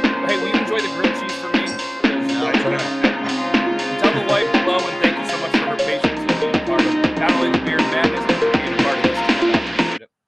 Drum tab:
HH |--o---o---o---o-|--o---o---o---o-|--o---o---o---o-|xxoxxxoxxxoxxxox|
SD |o---o---o---o---|o---o---o---o---|o---o---o---o---|o-o-o-o-o-o-o-o-|
CG |----------------|----------------|----------------|--O------O---O--|
BD |----------------|----------------|----------------|o---o---o---o---|

HH |xxoxxxoxxxoxxxox|
SD |o-o-o-o-o-o-o-o-|
CG |--O-----------O-|
BD |o---o---o---o---|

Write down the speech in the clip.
hey, will you enjoy the grilled cheese for me? Because I'll I, I don't have one. And tell the wife hello and thank you so much for her patience and being a part of not only the Beard Madness, but being a part of this tonight. I appreciate it.